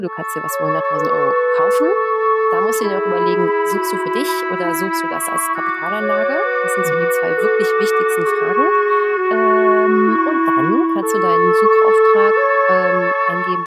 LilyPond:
<<
  \new Staff \with { instrumentName = "Flute section" } { \time 3/4 \key a \major \tempo 4 = 66 cis'''2 cis'''4 | b''2 b''8 cis'''8 | d'''2 d'''4 | cis'''4 cis'''2 |
cis'''2. | }
  \new Staff \with { instrumentName = "Clarinet" } { \time 3/4 \key a \major r8 cis''8 b'4 a'4 | gis'4 fis'4 e'4 | r8 cis''8 b'4 a'4 | gis'4 fis'4 e'4 |
a'4. cis''4 r8 | }
  \new Staff \with { instrumentName = "Oboe" } { \time 3/4 \key a \major a'2. | e'2. | fis'2.~ | fis'2~ fis'8 r8 |
a'2. | }
>>